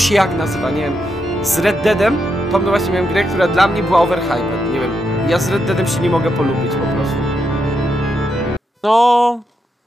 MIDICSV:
0, 0, Header, 1, 2, 480
1, 0, Start_track
1, 0, Key_signature, -1, "minor"
1, 0, Tempo, 545455
1, 85, Time_signature, 3, 2, 24, 8
1, 7540, End_track
2, 0, Start_track
2, 0, Title_t, "Pipe organ"
2, 0, Program_c, 0, 19
2, 87, Note_on_c, 0, 69, 59
2, 88, Note_on_c, 0, 26, 74
2, 89, Note_on_c, 0, 38, 65
2, 195, Note_off_c, 0, 69, 0
2, 205, Note_on_c, 0, 65, 62
2, 314, Note_off_c, 0, 65, 0
2, 323, Note_on_c, 0, 45, 56
2, 323, Note_on_c, 0, 62, 52
2, 434, Note_off_c, 0, 45, 0
2, 443, Note_on_c, 0, 77, 78
2, 542, Note_off_c, 0, 62, 0
2, 555, Note_off_c, 0, 77, 0
2, 569, Note_on_c, 0, 69, 57
2, 678, Note_off_c, 0, 69, 0
2, 693, Note_on_c, 0, 65, 57
2, 801, Note_off_c, 0, 65, 0
2, 812, Note_on_c, 0, 64, 55
2, 916, Note_off_c, 0, 64, 0
2, 935, Note_on_c, 0, 69, 61
2, 1043, Note_off_c, 0, 69, 0
2, 1066, Note_on_c, 0, 65, 66
2, 1170, Note_off_c, 0, 65, 0
2, 1176, Note_on_c, 0, 69, 65
2, 1285, Note_off_c, 0, 69, 0
2, 1304, Note_on_c, 0, 62, 57
2, 1307, Note_on_c, 0, 67, 52
2, 1406, Note_off_c, 0, 67, 0
2, 1427, Note_on_c, 0, 69, 59
2, 1506, Note_off_c, 0, 26, 0
2, 1507, Note_off_c, 0, 38, 0
2, 1507, Note_off_c, 0, 62, 0
2, 1526, Note_off_c, 0, 69, 0
2, 1542, Note_on_c, 0, 41, 75
2, 1547, Note_on_c, 0, 69, 60
2, 1550, Note_on_c, 0, 29, 72
2, 1651, Note_off_c, 0, 69, 0
2, 1667, Note_on_c, 0, 65, 57
2, 1772, Note_off_c, 0, 65, 0
2, 1787, Note_on_c, 0, 53, 62
2, 1790, Note_on_c, 0, 62, 56
2, 1893, Note_off_c, 0, 53, 0
2, 1912, Note_on_c, 0, 74, 83
2, 2002, Note_off_c, 0, 62, 0
2, 2015, Note_off_c, 0, 74, 0
2, 2031, Note_on_c, 0, 69, 56
2, 2135, Note_off_c, 0, 69, 0
2, 2152, Note_on_c, 0, 65, 61
2, 2256, Note_off_c, 0, 65, 0
2, 2279, Note_on_c, 0, 64, 53
2, 2375, Note_off_c, 0, 64, 0
2, 2398, Note_on_c, 0, 69, 63
2, 2499, Note_off_c, 0, 69, 0
2, 2513, Note_on_c, 0, 65, 65
2, 2617, Note_off_c, 0, 65, 0
2, 2632, Note_on_c, 0, 69, 69
2, 2736, Note_off_c, 0, 69, 0
2, 2751, Note_on_c, 0, 62, 61
2, 2757, Note_on_c, 0, 67, 56
2, 2854, Note_off_c, 0, 67, 0
2, 2876, Note_on_c, 0, 69, 59
2, 2951, Note_off_c, 0, 41, 0
2, 2953, Note_off_c, 0, 62, 0
2, 2955, Note_off_c, 0, 29, 0
2, 2973, Note_off_c, 0, 69, 0
2, 2996, Note_on_c, 0, 45, 72
2, 2997, Note_on_c, 0, 33, 68
2, 2997, Note_on_c, 0, 69, 68
2, 3099, Note_off_c, 0, 69, 0
2, 3118, Note_on_c, 0, 64, 69
2, 3220, Note_off_c, 0, 64, 0
2, 3237, Note_on_c, 0, 52, 57
2, 3339, Note_off_c, 0, 52, 0
2, 3348, Note_on_c, 0, 72, 82
2, 3453, Note_off_c, 0, 72, 0
2, 3472, Note_on_c, 0, 69, 62
2, 3575, Note_off_c, 0, 69, 0
2, 3591, Note_on_c, 0, 64, 66
2, 3694, Note_off_c, 0, 64, 0
2, 3711, Note_on_c, 0, 62, 57
2, 3809, Note_off_c, 0, 62, 0
2, 3827, Note_on_c, 0, 69, 65
2, 3931, Note_off_c, 0, 69, 0
2, 3946, Note_on_c, 0, 64, 69
2, 4051, Note_off_c, 0, 64, 0
2, 4076, Note_on_c, 0, 69, 71
2, 4176, Note_off_c, 0, 69, 0
2, 4194, Note_on_c, 0, 67, 61
2, 4289, Note_off_c, 0, 67, 0
2, 4312, Note_on_c, 0, 69, 68
2, 4389, Note_off_c, 0, 33, 0
2, 4389, Note_off_c, 0, 45, 0
2, 4408, Note_off_c, 0, 69, 0
2, 4429, Note_on_c, 0, 24, 78
2, 4429, Note_on_c, 0, 36, 81
2, 4429, Note_on_c, 0, 69, 70
2, 4531, Note_off_c, 0, 69, 0
2, 4555, Note_on_c, 0, 64, 70
2, 4655, Note_off_c, 0, 64, 0
2, 4680, Note_on_c, 0, 48, 68
2, 4777, Note_off_c, 0, 48, 0
2, 4796, Note_on_c, 0, 76, 85
2, 4895, Note_off_c, 0, 76, 0
2, 4907, Note_on_c, 0, 69, 64
2, 5009, Note_off_c, 0, 69, 0
2, 5023, Note_on_c, 0, 64, 77
2, 5126, Note_off_c, 0, 64, 0
2, 5146, Note_on_c, 0, 62, 62
2, 5243, Note_off_c, 0, 62, 0
2, 5272, Note_on_c, 0, 69, 75
2, 5370, Note_off_c, 0, 69, 0
2, 5389, Note_on_c, 0, 64, 77
2, 5489, Note_off_c, 0, 64, 0
2, 5505, Note_on_c, 0, 69, 81
2, 5606, Note_off_c, 0, 69, 0
2, 5618, Note_on_c, 0, 67, 66
2, 5717, Note_off_c, 0, 67, 0
2, 5745, Note_on_c, 0, 69, 70
2, 5820, Note_off_c, 0, 24, 0
2, 5820, Note_off_c, 0, 36, 0
2, 5835, Note_off_c, 0, 69, 0
2, 5852, Note_on_c, 0, 69, 84
2, 5855, Note_on_c, 0, 25, 86
2, 5855, Note_on_c, 0, 37, 89
2, 5958, Note_off_c, 0, 69, 0
2, 5982, Note_on_c, 0, 64, 80
2, 6084, Note_off_c, 0, 64, 0
2, 6106, Note_on_c, 0, 49, 75
2, 6205, Note_off_c, 0, 49, 0
2, 6219, Note_on_c, 0, 81, 93
2, 6321, Note_off_c, 0, 81, 0
2, 6342, Note_on_c, 0, 69, 79
2, 6442, Note_off_c, 0, 69, 0
2, 6465, Note_on_c, 0, 64, 74
2, 6563, Note_off_c, 0, 64, 0
2, 6579, Note_on_c, 0, 62, 70
2, 6675, Note_off_c, 0, 62, 0
2, 6709, Note_on_c, 0, 69, 75
2, 6805, Note_off_c, 0, 69, 0
2, 6821, Note_on_c, 0, 64, 88
2, 6920, Note_off_c, 0, 64, 0
2, 6937, Note_on_c, 0, 69, 85
2, 7038, Note_off_c, 0, 69, 0
2, 7052, Note_on_c, 0, 68, 73
2, 7150, Note_off_c, 0, 68, 0
2, 7168, Note_on_c, 0, 69, 71
2, 7251, Note_off_c, 0, 25, 0
2, 7251, Note_off_c, 0, 37, 0
2, 7268, Note_off_c, 0, 69, 0
2, 7295, Note_on_c, 0, 26, 91
2, 7295, Note_on_c, 0, 71, 81
2, 7296, Note_on_c, 0, 38, 94
2, 7397, Note_off_c, 0, 71, 0
2, 7420, Note_on_c, 0, 66, 83
2, 7520, Note_off_c, 0, 66, 0
2, 7540, Note_off_c, 0, 26, 0
2, 7540, Note_off_c, 0, 38, 0
2, 7540, End_track
0, 0, End_of_file